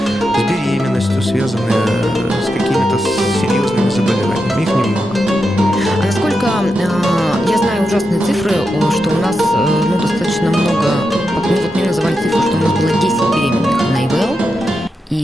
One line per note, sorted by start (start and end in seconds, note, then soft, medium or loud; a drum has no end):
0.00 0.15 G#3 soft
0.00 0.15 C#4 soft
0.00 0.15 F4 soft
0.06 0.35 G#2 medium
0.06 0.20 C5 medium
0.20 0.33 G#3 medium
0.20 0.33 C#4 soft
0.20 0.34 F4 medium
0.20 0.34 A#4 medium
0.34 0.46 G#3 soft
0.34 0.46 C#4 soft
0.34 0.47 F4 soft
0.34 0.49 G#4 medium
0.48 0.79 C3 medium
0.48 0.55 E5 medium
0.56 0.63 E5 soft
0.64 0.78 G3 soft
0.64 0.78 C4 soft
0.64 0.78 E4 soft
0.64 0.71 E5 soft
0.73 0.78 E5 soft
0.79 1.03 G3 soft
0.79 1.04 C4 soft
0.79 1.04 E4 soft
0.79 0.86 E5 medium
0.87 0.93 E5 soft
0.94 1.24 G2 medium
0.94 1.02 E5 medium
1.04 1.09 E5 soft
1.10 1.23 G3 soft
1.10 1.24 C4 soft
1.10 1.25 E4 soft
1.10 1.17 E5 medium
1.24 1.36 G3 soft
1.24 1.37 C4 soft
1.24 1.37 E4 soft
1.39 1.69 D#3 medium
1.39 riq medium
1.54 1.68 A#3 soft
1.54 1.68 D#4 soft
1.54 1.69 F4 soft
1.54 1.70 C5 medium
1.69 1.94 A#3 soft
1.69 1.94 D#4 soft
1.69 1.94 F4 soft
1.69 1.84 C#5 medium
1.69 riq medium
1.84 2.14 A#2 medium
1.84 2.00 C5 medium
2.00 2.13 A#3 soft
2.00 2.13 D#4 soft
2.00 2.13 F4 soft
2.00 2.15 A#4 medium
2.14 2.26 A#3 soft
2.14 2.26 D#4 soft
2.14 2.26 F4 soft
2.14 2.20 C5 medium
2.28 2.58 C3 medium
2.28 2.46 G#4 medium
2.28 riq medium
2.43 2.57 C4 soft
2.43 2.58 E4 soft
2.43 2.58 G4 soft
2.43 2.58 G4 medium
2.58 2.83 C4 soft
2.58 2.83 E4 soft
2.58 2.83 G4 soft
2.58 2.74 G4 medium
2.58 riq medium
2.73 3.02 G2 medium
2.73 3.02 A#4 medium
2.89 3.02 C4 soft
2.89 3.03 E4 soft
2.89 3.03 G4 medium
3.03 3.15 C4 soft
3.03 3.15 E4 soft
3.03 3.15 G4 medium
3.03 3.17 C5 loud
3.17 3.46 G2 medium
3.17 3.34 G4 medium
3.17 riq medium
3.32 3.46 G3 soft
3.32 3.46 B3 soft
3.32 3.47 D4 soft
3.32 3.47 A4 medium
3.47 3.71 G3 soft
3.47 3.71 B3 soft
3.47 3.72 D4 soft
3.47 3.62 B4 medium
3.47 riq medium
3.62 3.91 D3 medium
3.62 3.93 A4 medium
3.77 3.90 G3 medium
3.77 3.90 B3 soft
3.77 3.91 D4 medium
3.77 riq medium
3.91 4.03 G3 soft
3.91 4.03 B3 soft
3.91 4.03 D4 medium
3.95 4.07 B4 medium
4.06 4.35 C3 medium
4.06 4.21 C5 loud
4.06 riq medium
4.22 4.35 G3 soft
4.22 4.35 C4 soft
4.22 4.36 F4 soft
4.22 4.36 A#4 medium
4.35 4.48 G3 soft
4.35 4.48 C4 soft
4.35 4.48 F4 soft
4.35 4.51 C5 medium
4.35 riq medium
4.50 4.80 C3 medium
4.50 4.55 E5 medium
4.65 4.79 G3 soft
4.65 4.80 C4 soft
4.65 4.80 E4 soft
4.65 4.82 C#5 medium
4.65 riq medium
4.80 4.92 G3 soft
4.80 4.93 C4 soft
4.80 4.93 E4 medium
4.80 4.96 C5 medium
4.96 5.25 C3 soft
4.96 riq medium
5.12 5.26 G3 soft
5.12 5.26 C4 soft
5.12 5.27 D#4 soft
5.12 5.27 C5 medium
5.27 5.51 G3 soft
5.27 5.51 C4 soft
5.27 5.52 D#4 soft
5.27 5.41 C#5 medium
5.27 riq medium
5.42 5.71 G2 medium
5.42 5.58 C5 medium
5.57 5.72 G3 soft
5.57 5.72 C4 soft
5.57 5.72 D#4 soft
5.57 5.72 A#4 medium
5.57 riq medium
5.73 5.84 G3 soft
5.73 5.84 C4 soft
5.73 5.84 D#4 medium
5.73 5.81 C5 medium
5.81 5.85 B4 medium
5.85 6.15 G2 medium
5.85 5.95 A4 medium
5.85 riq medium
5.96 6.00 A4 soft
6.01 6.14 G3 soft
6.01 6.15 B3 soft
6.01 6.15 F4 soft
6.01 6.14 G4 medium
6.15 6.39 G3 soft
6.15 6.39 B3 soft
6.15 6.40 F4 medium
6.15 6.29 G4 medium
6.15 riq medium
6.30 6.59 D3 medium
6.30 6.61 B4 medium
6.45 6.58 G3 soft
6.45 6.59 B3 soft
6.45 6.59 F4 soft
6.45 riq medium
6.60 6.71 G3 soft
6.60 6.71 B3 soft
6.60 6.71 F4 soft
6.74 7.03 C3 medium
6.74 riq medium
6.89 7.02 G#3 soft
6.89 7.02 C4 soft
6.89 7.02 F4 soft
6.89 7.02 C5 medium
7.03 7.14 G#3 soft
7.03 7.14 C4 soft
7.03 7.15 F4 soft
7.03 7.16 C#5 medium
7.03 riq medium
7.18 7.47 C3 medium
7.18 7.32 C5 medium
7.33 7.46 A#3 soft
7.33 7.47 C4 soft
7.33 7.47 E4 medium
7.33 7.46 A#4 medium
7.33 riq medium
7.47 7.58 A#3 soft
7.47 7.59 C4 soft
7.47 7.59 E4 soft
7.47 7.60 A#4 medium
7.61 7.90 F2 medium
7.61 8.17 G#4 medium
7.61 riq medium
7.76 7.88 G#3 soft
7.76 7.88 F4 soft
7.76 7.89 G4 soft
7.90 8.14 G#3 soft
7.90 8.14 F4 soft
7.90 8.15 G4 soft
7.90 riq soft
8.04 8.34 C3 medium
8.04 riq soft
8.19 8.32 G#3 soft
8.19 8.32 F4 soft
8.19 8.33 G4 soft
8.19 riq medium
8.33 8.46 G#3 soft
8.33 8.46 F4 soft
8.33 8.46 G4 soft
8.49 8.79 F2 medium
8.49 8.64 F4 medium
8.49 riq medium
8.65 8.77 F3 soft
8.65 8.78 G#3 soft
8.65 8.78 D#4 soft
8.65 8.81 G#4 medium
8.78 9.03 F3 soft
8.78 9.04 G#3 soft
8.78 9.04 D#4 soft
8.78 8.93 A#4 medium
8.78 riq medium
8.93 9.24 C3 medium
8.93 9.09 C5 medium
9.09 9.23 F3 soft
9.09 9.23 G#3 soft
9.09 9.24 D#4 soft
9.09 9.14 A#4 medium
9.09 riq medium
9.24 9.36 F3 soft
9.24 9.36 G#3 soft
9.24 9.36 D#4 soft
9.24 9.29 G#4 medium
9.39 9.68 A#2 medium
9.39 9.66 A#4 medium
9.39 riq soft
9.54 9.67 G#3 soft
9.54 9.68 A#3 soft
9.54 9.68 D4 soft
9.67 9.93 G#3 soft
9.67 9.93 A#3 soft
9.67 9.93 D4 soft
9.67 9.81 C5 medium
9.67 riq soft
9.82 10.12 F2 medium
9.82 10.10 A#4 medium
9.99 10.11 G#3 soft
9.99 10.11 A#3 soft
9.99 10.11 D4 soft
9.99 riq medium
10.09 10.24 G#3 soft
10.09 10.24 A#3 soft
10.09 10.24 D4 soft
10.09 10.14 G#4 medium
10.24 10.55 D#3 medium
10.24 10.53 G#4 medium
10.24 riq medium
10.42 10.56 G#3 soft
10.42 10.56 A#3 soft
10.42 10.57 D#4 soft
10.53 10.81 G#3 soft
10.53 10.68 D#5 loud
10.53 riq medium
10.57 10.81 A#3 soft
10.57 10.81 D#4 soft
10.68 10.81 C#5 loud
10.72 11.00 A#2 medium
10.82 11.07 C#5 medium
10.86 10.99 G#3 soft
10.86 11.00 A#3 soft
10.86 11.00 D#4 medium
10.86 riq medium
11.00 11.12 G#3 soft
11.00 11.12 A#3 soft
11.00 11.12 D#4 medium
11.10 11.29 C5 medium
11.10 11.14 C#5 medium
11.15 11.43 F3 medium
11.15 riq soft
11.28 11.44 C4 soft
11.28 11.45 F4 soft
11.28 11.44 A#4 medium
11.32 11.45 G#4 soft
11.43 11.69 C4 soft
11.43 11.70 F4 soft
11.43 11.55 G#4 medium
11.43 11.69 G#4 soft
11.43 riq medium
11.56 11.99 G#4 medium
11.56 riq soft
11.60 11.89 C3 medium
11.74 11.88 C4 soft
11.74 11.89 F4 soft
11.74 11.89 G#4 soft
11.74 riq medium
11.89 12.01 C4 soft
11.89 12.01 F4 soft
11.89 12.02 G#4 soft
11.89 riq soft
12.01 12.33 C3 medium
12.01 12.16 G4 medium
12.01 riq soft
12.17 12.33 A#3 soft
12.17 12.33 C4 soft
12.17 12.32 G#4 medium
12.21 12.34 D#4 soft
12.32 12.59 A#3 soft
12.32 12.58 C4 soft
12.32 12.59 D#4 soft
12.32 12.46 A#4 medium
12.32 riq medium
12.46 12.78 G2 medium
12.46 12.61 C5 medium
12.61 12.78 A#4 medium
12.65 12.78 A#3 soft
12.65 12.78 C4 soft
12.65 12.78 D#4 soft
12.65 riq medium
12.76 12.90 A#3 soft
12.76 12.90 C4 soft
12.76 12.91 D#4 soft
12.76 12.92 G#4 medium
12.90 13.22 A#2 medium
12.90 13.18 A#4 medium
12.90 riq medium
13.08 13.21 A#3 soft
13.08 13.21 C#4 soft
13.08 13.22 F4 soft
13.19 13.46 A#3 soft
13.19 13.46 C#4 soft
13.19 13.32 C#5 medium
13.19 riq medium
13.23 13.46 F4 soft
13.32 13.62 D#5 medium
13.37 13.66 F2 medium
13.52 13.65 A#3 soft
13.52 13.65 C#4 soft
13.52 13.66 F4 medium
13.52 riq medium
13.64 13.77 A#3 soft
13.64 13.78 C#4 soft
13.64 13.78 F4 soft
13.64 13.80 C#5 medium
13.79 14.09 C3 medium
13.79 13.95 F4 medium
13.79 riq medium
13.95 14.08 A#3 soft
13.95 14.08 C4 soft
13.95 14.09 F4 soft
13.95 14.00 G#4 medium
14.09 14.21 A#3 soft
14.09 14.21 C4 soft
14.09 14.21 F4 medium
14.09 14.21 A#4 medium
14.09 riq medium
14.22 14.52 C3 medium
14.22 14.57 C5 medium
14.39 14.52 A#3 soft
14.39 14.53 C4 soft
14.39 14.53 E4 medium
14.39 riq medium
14.54 14.65 A#3 soft
14.54 14.65 C4 soft
14.54 14.65 E4 soft
14.61 14.67 G4 soft
14.67 14.87 F2 medium
14.67 14.87 F4 medium
14.67 riq medium
14.83 14.87 F3 soft
14.83 14.87 G#3 soft
14.83 14.87 C4 soft